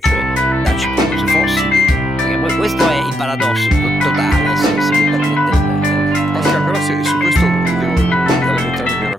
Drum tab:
HH |xxxxxx|xxxxxx|xxxxxx|xxxxxx|
SD |---o--|---o--|---o--|---o--|
BD |o-o---|o-----|o-o---|o-----|

HH |xxxxxx|
SD |---o--|
BD |o-o---|